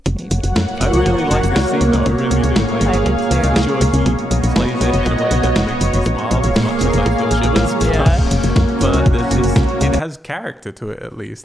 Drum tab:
CC |----------------|----------------|----------------|----------------|
HH |xxxxxxxxxxxxxxxx|xxxxxxxxxxxxxxxx|xxxxxxxxxxxxxxxx|xxxxxxxxxxxxxxxx|
SD |----o-------o---|----o-------o---|----o-------o---|----o-------o---|
BD |o---o---o---o---|o---o---o---o---|o---o---o---o---|o---o---o-------|

CC |x---------------|
HH |xxxxxxxxxxxxxxxx|
SD |----o-------o---|
BD |oo--o---o---o---|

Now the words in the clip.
Maybe I really like this scene though. I really do. Like I did too. for sure he plays it in a way that makes me smile as much as I feel shivers. But, Yeah, but there's just it has character to it at least.